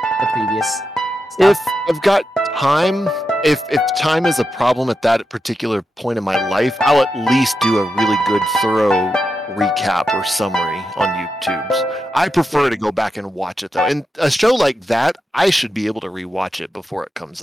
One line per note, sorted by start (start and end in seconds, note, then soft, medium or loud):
0.03 0.10 A5 medium
0.11 0.18 A5 medium
0.20 0.25 A5 medium
0.26 0.32 A5 medium
0.34 0.39 A5 medium
0.40 0.47 A5 medium
0.48 0.56 A5 medium
0.61 0.97 G5 medium
0.97 1.45 B5 medium
1.43 1.67 A5 medium
1.67 2.11 B5 medium
2.37 2.80 E5 medium
2.83 3.05 D5 medium
3.06 3.31 D5 medium
3.29 3.78 E5 medium
3.77 4.25 F#5 medium
4.24 5.84 G5 loud
6.34 6.78 D5 medium
6.34 6.78 G5 loud
6.81 7.24 F#5 medium
6.81 7.29 A5 loud
7.27 7.60 G5 medium
7.27 7.61 B5 medium
7.62 7.95 B5 medium
7.62 7.98 D6 loud
7.98 8.05 G5 medium
7.98 8.04 B5 loud
8.05 8.12 B5 medium
8.13 8.19 B5 medium
8.20 8.26 B5 medium
8.27 8.33 B5 medium
8.35 8.40 B5 medium
8.42 8.49 B5 medium
8.55 8.88 G5 medium
8.55 8.87 B5 loud
8.91 9.12 F#5 medium
8.91 9.14 A5 medium
9.14 9.57 D5 medium
9.14 9.62 G5 loud
9.61 9.93 D5 medium
9.61 9.93 F#5 medium
10.08 10.50 E5 medium
10.08 10.55 A5 loud
10.54 10.97 G5 medium
10.54 11.01 B5 loud
11.01 11.43 E5 medium
11.01 11.48 A5 loud
11.47 11.68 E5 medium
11.47 11.70 G5 medium
11.70 12.58 C5 medium
11.70 12.58 E5 medium
13.77 13.89 F#5 medium
13.77 13.89 A5 medium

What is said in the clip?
the previous stuff? if I've got time, if if time is a problem at that particular point in my life, I'll at least do a really good, thorough recap or summary on YouTube's. I prefer to go back and watch it though. And a show like that, I should be able to rewatch it before it comes